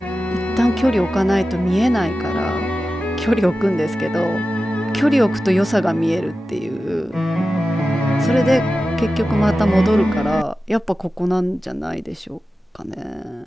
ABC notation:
X:1
M:4/4
L:1/16
Q:1/4=69
K:A
V:1 name="Cello"
F4 ^D2 E2 F6 G2 | A12 z4 | E12 D4 |]
V:2 name="Cello"
B,8 C4 D4 | C12- C3 z | C8 B,8 |]
V:3 name="Cello" clef=bass
F,2 A,2 B,4 G,2 A,2 B,2 B,2 | A,12- A,3 z | E, F, E, D, C, E, D,2 E,2 D, E, F, A, G,2 |]
V:4 name="Cello" clef=bass
^D,,8 E,,8 | A,,12- A,,3 z | A,,8 E,,8 |]